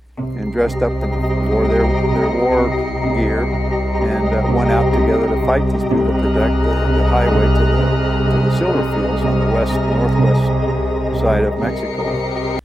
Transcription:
0.19 3.01 C2 medium
0.19 3.01 C2 soft
0.19 3.01 C3 soft
0.19 0.48 C3 soft
0.19 3.02 G4 soft
0.19 3.01 D#5 soft
0.19 3.01 A#5 soft
0.19 5.40 C7 soft
0.67 0.96 C3 soft
1.15 1.44 C3 soft
1.15 5.40 C#7 soft
1.63 1.91 C3 soft
2.11 2.39 C3 soft
2.58 2.86 C3 soft
3.05 5.87 C2 soft
3.05 5.87 C2 medium
3.05 5.87 C3 soft
3.05 3.34 C3 soft
3.05 5.87 G4 soft
3.05 5.87 D#5 soft
3.05 5.87 A#5 soft
3.53 3.82 C3 soft
4.01 4.29 C3 soft
4.49 4.77 C3 soft
4.96 5.25 C3 soft
5.44 5.72 C3 soft
5.91 8.73 C2 soft
5.91 8.73 C2 medium
5.91 8.73 C3 soft
5.91 6.20 C3 medium
5.91 8.75 G#4 soft
5.91 8.73 D#5 medium
5.91 8.73 A#5 soft
5.91 11.11 D#6 soft
5.91 10.16 F6 soft
5.91 9.21 F#6 soft
6.39 6.68 C3 soft
6.87 7.15 C3 soft
7.34 7.63 C3 medium
7.82 8.10 C3 soft
8.29 8.58 C3 soft
8.76 11.38 C2 soft
8.76 11.59 C2 medium
8.76 11.38 C3 soft
8.76 9.05 C3 medium
8.76 11.58 G#4 soft
8.76 11.58 D#5 soft
8.76 11.58 A#5 soft
9.24 9.53 C3 soft
9.72 10.00 C3 soft
10.19 10.47 C3 soft
10.67 10.95 C3 soft
11.14 11.43 C3 soft
11.61 12.59 C2 medium
11.61 12.54 C2 soft
11.61 12.59 C3 soft
11.61 11.91 C3 soft
11.61 12.59 G4 soft
11.61 12.59 A#4 soft
11.61 12.59 D#5 soft
11.61 12.59 A#5 soft
11.61 12.59 C7 soft
11.61 12.59 C#7 soft
12.10 12.38 C3 soft

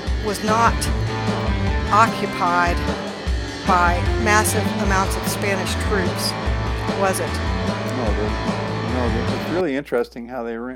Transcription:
0.07 kick loud
0.07 ride loud
0.27 ride medium
0.47 0.66 A1 loud
0.47 0.66 A2 medium
0.47 0.67 A3 medium
0.47 snare loud
0.47 ride loud
0.67 0.86 D2 medium
0.67 0.86 D3 medium
0.67 0.87 D4 loud
0.67 kick loud
0.67 ride medium
0.87 1.05 A1 medium
0.87 1.03 A2 medium
0.87 kick loud
0.87 ride loud
1.06 1.44 A1 loud
1.06 1.46 A2 medium
1.06 1.47 A3 medium
1.06 ride medium
1.27 snare loud
1.27 ride loud
1.46 1.65 G2 loud
1.46 1.66 G3 medium
1.46 1.66 G4 loud
1.46 kick loud
1.46 ride medium
1.59 snare soft
1.66 1.86 D2 medium
1.66 1.86 D3 loud
1.66 1.87 D4 loud
1.66 kick loud
1.66 ride loud
1.85 2.06 A2 loud
1.85 2.04 A3 medium
1.85 2.05 A4 loud
1.85 ride medium
2.05 2.62 C3 loud
2.05 2.65 C4 medium
2.05 2.65 C5 loud
2.05 snare loud
2.05 ride loud
2.25 ride medium
2.46 ride loud
2.66 2.85 D2 loud
2.66 2.85 D3 medium
2.66 2.86 D4 medium
2.66 kick loud
2.66 ride medium
2.79 snare soft
2.87 snare loud
2.87 ride loud
3.07 ride medium
3.27 kick loud
3.27 ride loud
3.48 ride medium
3.65 3.84 D2 loud
3.65 3.85 D3 medium
3.65 3.85 D4 loud
3.65 snare loud
3.65 ride loud
3.85 4.05 G2 medium
3.85 4.05 G3 medium
3.85 4.05 G4 medium
3.85 kick loud
3.85 ride medium
4.05 4.43 F2 medium
4.05 4.45 F3 loud
4.05 4.45 F4 loud
4.05 kick loud
4.05 ride loud
4.27 ride medium
4.37 snare soft
4.45 4.64 G2 loud
4.45 4.64 G3 medium
4.45 4.65 G4 loud
4.45 snare medium
4.56 snare medium
4.64 4.84 A2 medium
4.64 4.84 A3 medium
4.64 4.85 A4 loud
4.64 snare loud
4.77 snare medium
4.82 5.04 A1 medium
4.82 5.23 A2 loud
4.82 5.07 E3 loud
4.82 5.03 A3 loud
4.82 kick loud
4.82 crash loud
5.04 5.25 A1 medium
5.04 5.25 E3 medium
5.04 5.26 A3 medium
5.04 kick medium
5.04 ride medium
5.23 5.45 A1 loud
5.23 5.64 A2 medium
5.23 5.48 E3 medium
5.23 5.43 A3 medium
5.23 snare loud
5.23 ride medium
5.43 5.65 A1 medium
5.43 5.67 A3 medium
5.43 ride medium
5.48 5.66 E3 medium
5.64 5.85 E2 medium
5.64 6.04 A2 loud
5.64 5.88 E3 loud
5.64 5.85 A3 loud
5.64 ride loud
5.85 6.05 F#2 loud
5.85 6.06 E3 soft
5.85 6.08 A3 medium
5.85 kick medium
5.85 ride medium
6.04 6.44 A1 loud
6.04 6.42 A2 medium
6.04 6.45 E3 medium
6.04 6.46 A3 medium
6.04 snare loud
6.04 ride loud
6.26 ride medium
6.38 snare soft
6.43 6.65 A1 medium
6.43 6.84 A2 loud
6.43 6.67 E3 loud
6.43 kick loud
6.43 ride loud
6.47 6.63 A3 loud
6.64 6.85 A1 medium
6.64 6.88 A3 medium
6.64 kick medium
6.64 ride medium
6.68 6.86 E3 medium
6.84 7.05 A1 medium
6.84 7.24 A2 medium
6.84 7.08 E3 medium
6.84 ride loud
6.88 7.04 A3 medium
6.88 snare loud
7.04 7.25 A1 medium
7.04 7.28 A3 medium
7.04 ride medium
7.09 7.26 E3 medium
7.24 7.46 E2 medium
7.24 7.65 A2 loud
7.24 7.49 E3 loud
7.24 ride loud
7.29 7.44 A3 loud
7.45 7.65 F#2 medium
7.45 7.69 A3 medium
7.45 kick medium
7.45 ride medium
7.49 7.68 E3 soft
7.59 snare soft
7.65 8.04 A1 loud
7.65 8.05 A2 medium
7.65 8.07 E3 medium
7.65 snare loud
7.65 ride loud
7.70 8.08 A3 medium
7.86 ride medium
8.06 8.25 A1 medium
8.06 8.45 A2 medium
8.06 8.29 E3 loud
8.06 8.25 A3 loud
8.06 kick loud
8.06 ride loud
8.25 8.45 A1 medium
8.25 8.47 E3 medium
8.25 8.49 A3 medium
8.25 kick medium
8.25 ride medium
8.45 8.66 A1 loud
8.45 8.84 A2 medium
8.45 8.68 E3 medium
8.45 8.64 A3 medium
8.45 snare loud
8.45 ride medium
8.65 8.86 A1 medium
8.65 8.89 A3 medium
8.65 ride medium
8.69 8.87 E3 medium
8.84 9.06 E2 medium
8.84 9.25 A2 loud
8.84 9.07 E3 loud
8.84 ride loud
8.89 9.03 A3 loud
9.03 9.27 E3 medium
9.03 9.29 A3 medium
9.03 kick medium
9.08 9.26 F#2 loud
9.08 ride medium
9.25 9.61 A1 loud
9.25 9.61 A2 medium
9.25 9.61 E3 medium
9.25 9.61 A3 medium
9.25 snare loud
9.25 ride loud
9.47 ride medium

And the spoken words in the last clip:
was not occupied by massive amounts of Spanish troops, was it? No, the no. The, it's really interesting how they